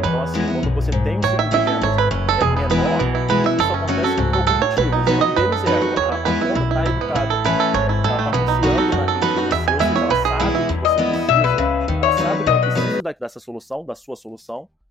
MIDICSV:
0, 0, Header, 1, 5, 480
1, 0, Start_track
1, 0, Key_signature, 4, "major"
1, 0, Tempo, 296004
1, 62, Time_signature, 4, 2, 24, 8
1, 21084, End_track
2, 0, Start_track
2, 0, Title_t, "Resonator guitar played with a steel bar"
2, 0, Program_c, 0, 25
2, 17591, Note_on_c, 0, 75, 93
2, 18252, Note_off_c, 0, 75, 0
2, 18302, Note_on_c, 0, 76, 91
2, 18540, Note_off_c, 0, 76, 0
2, 18551, Note_on_c, 0, 71, 91
2, 19212, Note_off_c, 0, 71, 0
2, 19505, Note_on_c, 0, 73, 87
2, 20168, Note_off_c, 0, 73, 0
2, 20223, Note_on_c, 0, 75, 105
2, 20460, Note_off_c, 0, 75, 0
2, 20474, Note_on_c, 0, 71, 66
2, 21084, Note_off_c, 0, 71, 0
2, 21084, End_track
3, 0, Start_track
3, 0, Title_t, "Five-string banjo"
3, 0, Program_c, 1, 105
3, 55, Note_on_c, 1, 71, 81
3, 736, Note_off_c, 1, 71, 0
3, 2008, Note_on_c, 1, 73, 107
3, 2245, Note_off_c, 1, 73, 0
3, 2252, Note_on_c, 1, 76, 109
3, 2476, Note_off_c, 1, 76, 0
3, 2496, Note_on_c, 1, 76, 101
3, 2709, Note_on_c, 1, 69, 61
3, 2929, Note_off_c, 1, 76, 0
3, 2975, Note_on_c, 1, 73, 95
3, 3215, Note_off_c, 1, 73, 0
3, 3216, Note_on_c, 1, 71, 101
3, 3378, Note_off_c, 1, 69, 0
3, 3415, Note_off_c, 1, 71, 0
3, 3422, Note_on_c, 1, 61, 62
3, 3707, Note_on_c, 1, 69, 91
3, 3905, Note_off_c, 1, 61, 0
3, 3917, Note_on_c, 1, 68, 93
3, 3930, Note_off_c, 1, 69, 0
3, 4152, Note_off_c, 1, 68, 0
3, 4158, Note_on_c, 1, 59, 57
3, 4391, Note_on_c, 1, 71, 85
3, 4629, Note_on_c, 1, 64, 55
3, 4824, Note_off_c, 1, 59, 0
3, 4855, Note_on_c, 1, 52, 63
3, 5066, Note_off_c, 1, 71, 0
3, 5084, Note_off_c, 1, 64, 0
3, 5104, Note_on_c, 1, 64, 56
3, 5347, Note_on_c, 1, 71, 81
3, 5540, Note_off_c, 1, 52, 0
3, 5602, Note_off_c, 1, 71, 0
3, 5610, Note_on_c, 1, 76, 93
3, 5777, Note_off_c, 1, 64, 0
3, 5820, Note_off_c, 1, 76, 0
3, 5837, Note_on_c, 1, 69, 84
3, 6063, Note_off_c, 1, 69, 0
3, 6064, Note_on_c, 1, 61, 58
3, 6307, Note_on_c, 1, 66, 64
3, 6552, Note_on_c, 1, 69, 65
3, 6737, Note_off_c, 1, 61, 0
3, 6763, Note_off_c, 1, 66, 0
3, 6783, Note_on_c, 1, 66, 59
3, 7007, Note_off_c, 1, 69, 0
3, 7026, Note_on_c, 1, 69, 57
3, 7230, Note_off_c, 1, 69, 0
3, 7250, Note_on_c, 1, 69, 85
3, 7464, Note_off_c, 1, 66, 0
3, 7486, Note_on_c, 1, 73, 95
3, 7489, Note_off_c, 1, 69, 0
3, 7741, Note_off_c, 1, 73, 0
3, 7747, Note_on_c, 1, 71, 99
3, 7978, Note_off_c, 1, 71, 0
3, 7986, Note_on_c, 1, 63, 59
3, 8220, Note_on_c, 1, 71, 96
3, 8443, Note_off_c, 1, 71, 0
3, 8450, Note_on_c, 1, 75, 108
3, 8659, Note_off_c, 1, 63, 0
3, 8699, Note_on_c, 1, 71, 102
3, 8704, Note_off_c, 1, 75, 0
3, 8934, Note_off_c, 1, 71, 0
3, 8956, Note_on_c, 1, 69, 60
3, 9196, Note_on_c, 1, 71, 92
3, 9435, Note_on_c, 1, 66, 59
3, 9623, Note_off_c, 1, 69, 0
3, 9670, Note_off_c, 1, 66, 0
3, 9683, Note_on_c, 1, 73, 105
3, 9688, Note_off_c, 1, 71, 0
3, 9914, Note_off_c, 1, 73, 0
3, 9920, Note_on_c, 1, 64, 56
3, 10139, Note_on_c, 1, 71, 78
3, 10382, Note_off_c, 1, 64, 0
3, 10401, Note_on_c, 1, 64, 61
3, 10618, Note_off_c, 1, 64, 0
3, 10631, Note_off_c, 1, 71, 0
3, 10637, Note_on_c, 1, 64, 61
3, 10858, Note_off_c, 1, 64, 0
3, 10878, Note_on_c, 1, 64, 53
3, 11107, Note_off_c, 1, 64, 0
3, 11126, Note_on_c, 1, 64, 61
3, 11369, Note_on_c, 1, 59, 54
3, 11579, Note_off_c, 1, 64, 0
3, 11596, Note_off_c, 1, 59, 0
3, 11599, Note_on_c, 1, 64, 66
3, 11841, Note_on_c, 1, 69, 59
3, 12088, Note_on_c, 1, 71, 92
3, 12272, Note_off_c, 1, 64, 0
3, 12302, Note_off_c, 1, 69, 0
3, 12321, Note_on_c, 1, 69, 62
3, 12559, Note_on_c, 1, 73, 100
3, 12573, Note_off_c, 1, 71, 0
3, 12792, Note_off_c, 1, 73, 0
3, 12798, Note_on_c, 1, 64, 57
3, 12985, Note_off_c, 1, 69, 0
3, 13043, Note_on_c, 1, 69, 85
3, 13276, Note_on_c, 1, 57, 62
3, 13463, Note_off_c, 1, 64, 0
3, 13499, Note_off_c, 1, 57, 0
3, 13505, Note_on_c, 1, 59, 76
3, 13745, Note_off_c, 1, 69, 0
3, 13752, Note_on_c, 1, 63, 61
3, 13993, Note_on_c, 1, 66, 61
3, 14237, Note_on_c, 1, 69, 62
3, 14286, Note_off_c, 1, 59, 0
3, 14419, Note_off_c, 1, 63, 0
3, 14452, Note_off_c, 1, 66, 0
3, 14471, Note_on_c, 1, 66, 59
3, 14704, Note_off_c, 1, 69, 0
3, 14723, Note_on_c, 1, 69, 59
3, 14955, Note_on_c, 1, 71, 95
3, 15146, Note_off_c, 1, 66, 0
3, 15202, Note_on_c, 1, 66, 60
3, 15384, Note_off_c, 1, 69, 0
3, 15430, Note_off_c, 1, 66, 0
3, 15439, Note_on_c, 1, 76, 101
3, 15444, Note_off_c, 1, 71, 0
3, 15684, Note_off_c, 1, 76, 0
3, 15691, Note_on_c, 1, 80, 104
3, 15889, Note_off_c, 1, 80, 0
3, 15896, Note_on_c, 1, 76, 92
3, 16129, Note_off_c, 1, 76, 0
3, 16145, Note_on_c, 1, 73, 89
3, 16388, Note_off_c, 1, 73, 0
3, 16389, Note_on_c, 1, 71, 94
3, 16615, Note_off_c, 1, 71, 0
3, 16622, Note_on_c, 1, 68, 80
3, 16859, Note_on_c, 1, 64, 64
3, 17071, Note_off_c, 1, 68, 0
3, 17085, Note_off_c, 1, 64, 0
3, 17104, Note_on_c, 1, 64, 61
3, 17340, Note_off_c, 1, 64, 0
3, 21084, End_track
4, 0, Start_track
4, 0, Title_t, "Steel-string acoustic guitar"
4, 0, Program_c, 2, 25
4, 66, Note_on_c, 2, 40, 87
4, 546, Note_on_c, 2, 52, 84
4, 563, Note_on_c, 2, 56, 88
4, 568, Note_on_c, 2, 59, 92
4, 574, Note_on_c, 2, 64, 87
4, 753, Note_off_c, 2, 64, 0
4, 773, Note_on_c, 2, 64, 63
4, 782, Note_off_c, 2, 52, 0
4, 790, Note_off_c, 2, 56, 0
4, 793, Note_off_c, 2, 59, 0
4, 809, Note_on_c, 2, 59, 49
4, 979, Note_off_c, 2, 40, 0
4, 1006, Note_off_c, 2, 64, 0
4, 1022, Note_on_c, 2, 42, 79
4, 1024, Note_off_c, 2, 59, 0
4, 1480, Note_off_c, 2, 42, 0
4, 1495, Note_on_c, 2, 44, 90
4, 1957, Note_off_c, 2, 44, 0
4, 1986, Note_on_c, 2, 45, 89
4, 2450, Note_on_c, 2, 52, 89
4, 2459, Note_on_c, 2, 57, 96
4, 2473, Note_on_c, 2, 61, 95
4, 2482, Note_on_c, 2, 64, 101
4, 2679, Note_off_c, 2, 64, 0
4, 2695, Note_off_c, 2, 52, 0
4, 2698, Note_on_c, 2, 64, 58
4, 2699, Note_off_c, 2, 57, 0
4, 2707, Note_off_c, 2, 61, 0
4, 2726, Note_on_c, 2, 61, 46
4, 2900, Note_off_c, 2, 45, 0
4, 2930, Note_off_c, 2, 64, 0
4, 2943, Note_off_c, 2, 61, 0
4, 2944, Note_on_c, 2, 44, 84
4, 3402, Note_off_c, 2, 44, 0
4, 3419, Note_on_c, 2, 42, 91
4, 3880, Note_off_c, 2, 42, 0
4, 3900, Note_on_c, 2, 40, 90
4, 4374, Note_on_c, 2, 52, 92
4, 4383, Note_on_c, 2, 56, 90
4, 4400, Note_on_c, 2, 59, 87
4, 4404, Note_on_c, 2, 64, 107
4, 4818, Note_off_c, 2, 40, 0
4, 4838, Note_off_c, 2, 52, 0
4, 4843, Note_off_c, 2, 56, 0
4, 4851, Note_off_c, 2, 59, 0
4, 4853, Note_off_c, 2, 64, 0
4, 4864, Note_on_c, 2, 47, 83
4, 5327, Note_on_c, 2, 52, 80
4, 5344, Note_on_c, 2, 56, 90
4, 5349, Note_on_c, 2, 59, 99
4, 5357, Note_on_c, 2, 64, 97
4, 5558, Note_off_c, 2, 64, 0
4, 5575, Note_off_c, 2, 52, 0
4, 5578, Note_on_c, 2, 64, 68
4, 5584, Note_off_c, 2, 56, 0
4, 5586, Note_off_c, 2, 59, 0
4, 5613, Note_on_c, 2, 59, 46
4, 5781, Note_off_c, 2, 47, 0
4, 5811, Note_off_c, 2, 64, 0
4, 5814, Note_on_c, 2, 42, 96
4, 5829, Note_off_c, 2, 59, 0
4, 6284, Note_on_c, 2, 54, 89
4, 6298, Note_on_c, 2, 57, 95
4, 6308, Note_on_c, 2, 61, 97
4, 6320, Note_on_c, 2, 66, 96
4, 6515, Note_off_c, 2, 66, 0
4, 6534, Note_off_c, 2, 54, 0
4, 6535, Note_on_c, 2, 66, 63
4, 6541, Note_off_c, 2, 57, 0
4, 6546, Note_off_c, 2, 61, 0
4, 6568, Note_on_c, 2, 61, 52
4, 6736, Note_off_c, 2, 42, 0
4, 6770, Note_off_c, 2, 66, 0
4, 6770, Note_on_c, 2, 44, 82
4, 6786, Note_off_c, 2, 61, 0
4, 7237, Note_off_c, 2, 44, 0
4, 7242, Note_on_c, 2, 45, 86
4, 7713, Note_off_c, 2, 45, 0
4, 7730, Note_on_c, 2, 47, 88
4, 8213, Note_on_c, 2, 54, 82
4, 8229, Note_on_c, 2, 59, 96
4, 8242, Note_on_c, 2, 63, 91
4, 8251, Note_on_c, 2, 66, 101
4, 8450, Note_off_c, 2, 66, 0
4, 8459, Note_off_c, 2, 54, 0
4, 8467, Note_off_c, 2, 59, 0
4, 8469, Note_on_c, 2, 66, 64
4, 8474, Note_off_c, 2, 63, 0
4, 8508, Note_on_c, 2, 63, 47
4, 8654, Note_off_c, 2, 47, 0
4, 8697, Note_off_c, 2, 66, 0
4, 8715, Note_on_c, 2, 42, 80
4, 8717, Note_off_c, 2, 63, 0
4, 9180, Note_on_c, 2, 54, 90
4, 9191, Note_on_c, 2, 59, 83
4, 9202, Note_on_c, 2, 63, 95
4, 9211, Note_on_c, 2, 66, 98
4, 9409, Note_off_c, 2, 66, 0
4, 9422, Note_off_c, 2, 54, 0
4, 9428, Note_off_c, 2, 59, 0
4, 9429, Note_on_c, 2, 66, 70
4, 9433, Note_off_c, 2, 63, 0
4, 9457, Note_on_c, 2, 63, 50
4, 9627, Note_off_c, 2, 42, 0
4, 9657, Note_off_c, 2, 66, 0
4, 9670, Note_on_c, 2, 40, 87
4, 9672, Note_off_c, 2, 63, 0
4, 10147, Note_on_c, 2, 52, 81
4, 10160, Note_on_c, 2, 56, 80
4, 10173, Note_on_c, 2, 59, 81
4, 10180, Note_on_c, 2, 64, 101
4, 10375, Note_off_c, 2, 64, 0
4, 10386, Note_off_c, 2, 52, 0
4, 10393, Note_off_c, 2, 56, 0
4, 10394, Note_on_c, 2, 64, 59
4, 10399, Note_off_c, 2, 59, 0
4, 10423, Note_on_c, 2, 59, 45
4, 10584, Note_off_c, 2, 40, 0
4, 10620, Note_off_c, 2, 64, 0
4, 10627, Note_on_c, 2, 42, 84
4, 10634, Note_off_c, 2, 59, 0
4, 11085, Note_off_c, 2, 42, 0
4, 11117, Note_on_c, 2, 44, 81
4, 11570, Note_off_c, 2, 44, 0
4, 11604, Note_on_c, 2, 45, 90
4, 12072, Note_on_c, 2, 52, 91
4, 12089, Note_on_c, 2, 57, 102
4, 12100, Note_on_c, 2, 61, 90
4, 12106, Note_on_c, 2, 64, 105
4, 12510, Note_off_c, 2, 45, 0
4, 12528, Note_off_c, 2, 52, 0
4, 12536, Note_off_c, 2, 57, 0
4, 12541, Note_off_c, 2, 61, 0
4, 12544, Note_off_c, 2, 64, 0
4, 12556, Note_on_c, 2, 44, 83
4, 13009, Note_off_c, 2, 44, 0
4, 13043, Note_on_c, 2, 45, 87
4, 13492, Note_off_c, 2, 45, 0
4, 13527, Note_on_c, 2, 47, 90
4, 13990, Note_on_c, 2, 54, 93
4, 14004, Note_on_c, 2, 59, 92
4, 14008, Note_on_c, 2, 63, 106
4, 14021, Note_on_c, 2, 66, 91
4, 14211, Note_off_c, 2, 66, 0
4, 14226, Note_off_c, 2, 54, 0
4, 14230, Note_on_c, 2, 66, 57
4, 14232, Note_off_c, 2, 59, 0
4, 14234, Note_off_c, 2, 63, 0
4, 14262, Note_on_c, 2, 63, 52
4, 14430, Note_off_c, 2, 47, 0
4, 14456, Note_off_c, 2, 66, 0
4, 14467, Note_on_c, 2, 42, 93
4, 14471, Note_off_c, 2, 63, 0
4, 14944, Note_on_c, 2, 54, 85
4, 14951, Note_on_c, 2, 59, 81
4, 14960, Note_on_c, 2, 63, 99
4, 14972, Note_on_c, 2, 66, 96
4, 15165, Note_off_c, 2, 66, 0
4, 15182, Note_off_c, 2, 54, 0
4, 15184, Note_on_c, 2, 66, 65
4, 15185, Note_off_c, 2, 59, 0
4, 15190, Note_off_c, 2, 63, 0
4, 15216, Note_on_c, 2, 63, 58
4, 15379, Note_off_c, 2, 42, 0
4, 15412, Note_off_c, 2, 66, 0
4, 15417, Note_on_c, 2, 40, 101
4, 15428, Note_off_c, 2, 63, 0
4, 15881, Note_on_c, 2, 52, 98
4, 15900, Note_on_c, 2, 56, 97
4, 15911, Note_on_c, 2, 59, 104
4, 15914, Note_on_c, 2, 64, 107
4, 16121, Note_off_c, 2, 64, 0
4, 16129, Note_off_c, 2, 52, 0
4, 16139, Note_off_c, 2, 56, 0
4, 16140, Note_on_c, 2, 64, 59
4, 16144, Note_off_c, 2, 59, 0
4, 16168, Note_on_c, 2, 59, 48
4, 16333, Note_off_c, 2, 40, 0
4, 16369, Note_off_c, 2, 64, 0
4, 16383, Note_off_c, 2, 59, 0
4, 16383, Note_on_c, 2, 47, 87
4, 16858, Note_on_c, 2, 52, 98
4, 16867, Note_on_c, 2, 56, 88
4, 16874, Note_on_c, 2, 59, 102
4, 16889, Note_on_c, 2, 64, 101
4, 17295, Note_off_c, 2, 47, 0
4, 17316, Note_off_c, 2, 52, 0
4, 17321, Note_off_c, 2, 56, 0
4, 17324, Note_off_c, 2, 59, 0
4, 17332, Note_off_c, 2, 64, 0
4, 17336, Note_on_c, 2, 40, 90
4, 17800, Note_on_c, 2, 52, 86
4, 17812, Note_on_c, 2, 56, 81
4, 17823, Note_on_c, 2, 59, 104
4, 17832, Note_on_c, 2, 64, 85
4, 18034, Note_off_c, 2, 64, 0
4, 18047, Note_off_c, 2, 52, 0
4, 18053, Note_off_c, 2, 56, 0
4, 18053, Note_on_c, 2, 64, 62
4, 18059, Note_off_c, 2, 59, 0
4, 18089, Note_on_c, 2, 59, 46
4, 18251, Note_off_c, 2, 40, 0
4, 18284, Note_off_c, 2, 64, 0
4, 18301, Note_on_c, 2, 47, 80
4, 18302, Note_off_c, 2, 59, 0
4, 18757, Note_off_c, 2, 47, 0
4, 18779, Note_on_c, 2, 49, 89
4, 19236, Note_off_c, 2, 49, 0
4, 19268, Note_on_c, 2, 51, 82
4, 19734, Note_on_c, 2, 54, 83
4, 19749, Note_on_c, 2, 59, 98
4, 19765, Note_on_c, 2, 63, 92
4, 19776, Note_on_c, 2, 71, 97
4, 19973, Note_off_c, 2, 54, 0
4, 19979, Note_off_c, 2, 71, 0
4, 19981, Note_off_c, 2, 59, 0
4, 19988, Note_off_c, 2, 63, 0
4, 19998, Note_on_c, 2, 71, 60
4, 20024, Note_on_c, 2, 63, 47
4, 20176, Note_off_c, 2, 51, 0
4, 20214, Note_on_c, 2, 54, 81
4, 20215, Note_off_c, 2, 71, 0
4, 20228, Note_off_c, 2, 63, 0
4, 20661, Note_off_c, 2, 54, 0
4, 20681, Note_on_c, 2, 54, 83
4, 20702, Note_on_c, 2, 59, 93
4, 20711, Note_on_c, 2, 63, 88
4, 20713, Note_on_c, 2, 71, 94
4, 21084, Note_off_c, 2, 54, 0
4, 21084, Note_off_c, 2, 59, 0
4, 21084, Note_off_c, 2, 63, 0
4, 21084, Note_off_c, 2, 71, 0
4, 21084, End_track
5, 0, Start_track
5, 0, Title_t, "Upright bass"
5, 0, Program_c, 3, 32
5, 54, Note_on_c, 3, 40, 93
5, 681, Note_off_c, 3, 40, 0
5, 1013, Note_on_c, 3, 35, 90
5, 1641, Note_off_c, 3, 35, 0
5, 1976, Note_on_c, 3, 33, 94
5, 2603, Note_off_c, 3, 33, 0
5, 2935, Note_on_c, 3, 32, 83
5, 3348, Note_off_c, 3, 32, 0
5, 3416, Note_on_c, 3, 30, 86
5, 3829, Note_off_c, 3, 30, 0
5, 3909, Note_on_c, 3, 28, 101
5, 4532, Note_off_c, 3, 28, 0
5, 4866, Note_on_c, 3, 35, 86
5, 5491, Note_off_c, 3, 35, 0
5, 5815, Note_on_c, 3, 30, 93
5, 6444, Note_off_c, 3, 30, 0
5, 6770, Note_on_c, 3, 37, 87
5, 7400, Note_off_c, 3, 37, 0
5, 7733, Note_on_c, 3, 35, 93
5, 8362, Note_off_c, 3, 35, 0
5, 8708, Note_on_c, 3, 42, 89
5, 9332, Note_off_c, 3, 42, 0
5, 9667, Note_on_c, 3, 40, 91
5, 10292, Note_off_c, 3, 40, 0
5, 10628, Note_on_c, 3, 35, 90
5, 11252, Note_off_c, 3, 35, 0
5, 11587, Note_on_c, 3, 33, 101
5, 12211, Note_off_c, 3, 33, 0
5, 12546, Note_on_c, 3, 32, 93
5, 12955, Note_off_c, 3, 32, 0
5, 13017, Note_on_c, 3, 33, 79
5, 13430, Note_off_c, 3, 33, 0
5, 13497, Note_on_c, 3, 35, 99
5, 14123, Note_off_c, 3, 35, 0
5, 14465, Note_on_c, 3, 42, 85
5, 15088, Note_off_c, 3, 42, 0
5, 15415, Note_on_c, 3, 40, 101
5, 16041, Note_off_c, 3, 40, 0
5, 16370, Note_on_c, 3, 35, 89
5, 16997, Note_off_c, 3, 35, 0
5, 17334, Note_on_c, 3, 40, 87
5, 17959, Note_off_c, 3, 40, 0
5, 18296, Note_on_c, 3, 35, 88
5, 18705, Note_off_c, 3, 35, 0
5, 18774, Note_on_c, 3, 37, 86
5, 19184, Note_off_c, 3, 37, 0
5, 19264, Note_on_c, 3, 39, 93
5, 19886, Note_off_c, 3, 39, 0
5, 20208, Note_on_c, 3, 47, 95
5, 20834, Note_off_c, 3, 47, 0
5, 21084, End_track
0, 0, End_of_file